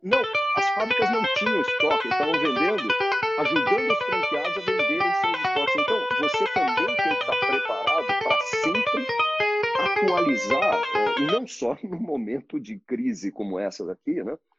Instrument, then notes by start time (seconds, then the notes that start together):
clean electric guitar
0.13 B4
0.24 A4
0.35 D5
0.57 G4
0.80 A4
0.91 B4
1.02 F#4
1.13 A4
1.24 C5
1.36 D5
1.46 B4
1.68 B4
1.80 D5
1.91 A4
2.00 B4
2.11 F#4
2.23 A4
2.34 B4
2.45 D5
2.56 G4
2.68 B4
2.78 D5
2.90 B4
3.00 G4
3.12 B4
3.23 A4
3.45 D5
3.56 B4
3.67 G4
3.78 A4
3.90 D5
4.01 B4
4.12 A4
4.23 D5
4.34 B4
4.45 D5
4.57 B4
4.68 A4
4.79 D5
5.00 G4
5.24 A4
5.34 B4
5.45 F#4
5.56 A4
5.67 C5
5.78 D5
5.88 B4
6.11 B4
6.23 D5
6.34 A4
6.46 B4
6.56 F#4
6.68 A4
6.77 B4
6.88 D5
6.99 G4
7.11 B4
7.21 D5
7.32 B4
7.42 G4
7.53 B4
7.65 A4
7.87 D5
7.98 B4
8.09 G4
8.21 A4
8.31 D5
8.41 B4
8.53 A4
8.64 D5
8.75 B4
8.87 D5
8.97 C5
9.09 A#4
9.20 D#5
9.40 G#4
9.63 A#4
9.75 C5
9.86 G4
9.96 G#4
10.08 C5
10.17 D5
10.29 C5
10.51 C5
10.62 D#5
10.72 A#4
10.83 C5
10.95 G#4
11.07 A#4
11.17 C5
11.29 D#5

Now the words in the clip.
Não, as fábricas não tinham estoque, eles estavam vendendo, ajudando os franqueados a venderem seus estoques. Então, você também tem que estar preparado para sempre atualizar, eh, e não só no momento de crise como essa daqui, né?